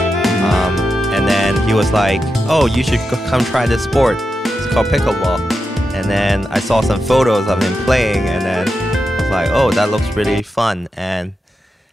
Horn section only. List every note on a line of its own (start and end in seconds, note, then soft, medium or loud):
0.25 0.36 A3 medium
0.25 0.36 F4 medium
0.25 0.36 A4 medium
0.51 0.68 A3 medium
0.51 0.68 F4 medium
0.51 0.68 A4 loud
9.98 10.09 G3 medium
9.98 10.09 D4 medium
9.98 10.09 E4 medium
9.98 10.09 G4 medium
10.25 10.33 G3 medium
10.25 10.33 D4 medium
10.25 10.33 E4 medium
10.25 10.33 G4 medium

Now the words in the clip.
Um, and then he was like, "Oh, you should go, come try this sport. It's called pickleball." And then I saw some photos of him playing, and then I was like, "Oh, that looks really fun." And